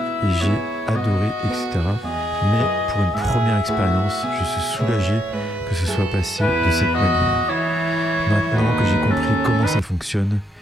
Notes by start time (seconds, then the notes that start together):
Already playing: B2 E4 E5
0.40 B3 E4 G#4 C#5
0.95 B2 F#4 D#5
1.48 B3 F#4 A4
2.03 E2 G#4 D#5
2.59 F#2 B3 E4 G#4
3.13 G#2 G#4 E5
3.21 F#5
3.29 E5
3.68 A2 B3 E4 F#4 G#4
4.23 B2 G#4
4.78 A2 B3 E4 G#4 C#5
5.32 G#2 B4
5.87 F#2 B3 E4 G#4 A4
6.38 E2 B3 E4 G#4 B4
6.43 E2
6.95 F#4 D#5
7.49 E3 E4 C#5
8.51 A3 B3 F#4
8.56 D#2 D#4 B4
9.09 C#4 A4
9.62 D#3 D#4 B4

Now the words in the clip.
et j'ai adoré, etc. Mais pour une première expérience, je suis soulagé que ce soit passé de cette manière. Maintenant que j'ai compris comment ça fonctionne,